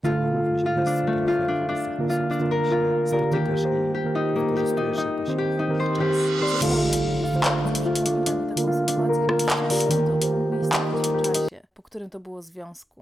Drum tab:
CC |----------------|----------------|----------------|----------------|
HH |----------------|----------------|----------------|----------------|
CP |----------------|----------------|----------------|----------------|
SD |----------------|----------------|----------------|----------------|

CC |x---------------|----------------|----------------|
HH |x--x----x--x-xx-|x--x--x----xx-ox|x--x----x--x-xx-|
CP |--------x-------|------------x---|--------x-------|
SD |----------------|----------r-----|----------------|